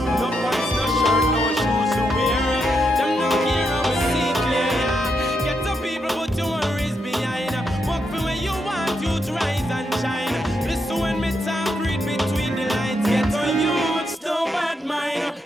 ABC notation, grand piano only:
X:1
M:6/8
L:1/16
Q:3/8=77
K:Cm
V:1 name="Grand piano"
B,,, F B D C D E,, G B E D E | A,, A c E D E F E c E c A | F,, A c F E F F,, G =B D C D | E,, G c E D E F E c E c G |
C,, G c E2 E F E c E c G | D,, F =B D C D C,, G c E D E | F,, A c F E F G F c F c A | G,, G B =E D E F,, A c F _E F |
[K:Dblyd] D,, A d F E F G F d F d A |]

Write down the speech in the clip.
No pants, no shirt, no shoes to wear. Them no care and we see it clear, yeah. Ghetto people put your worries behind. Walk for where you want you to rise and shine. Listen when me talk, read between the lines. Get Ghetto youths, no bad mind.